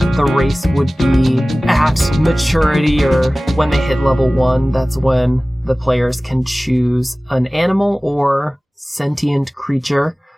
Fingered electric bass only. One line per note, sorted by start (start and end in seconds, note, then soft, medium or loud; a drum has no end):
0.03 0.26 A#1 loud
0.41 0.52 G#1 medium
0.64 0.88 F2 medium
1.02 1.25 A#1 medium
1.27 1.61 A#2 medium
1.64 1.87 A#2 medium
1.88 1.99 A#1 medium
2.00 2.23 F#1 loud
2.26 2.49 A#1 medium
2.51 2.62 F#1 medium
2.75 muted fingered electric bass stroke soft
2.88 2.98 F1 medium
3.00 muted fingered electric bass stroke soft
3.11 3.34 C#2 medium
3.48 3.73 C#2 medium
3.73 8.16 A#1 medium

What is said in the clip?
The race would be at maturity or when they hit level one. That's when the players can choose an animal or sentient creature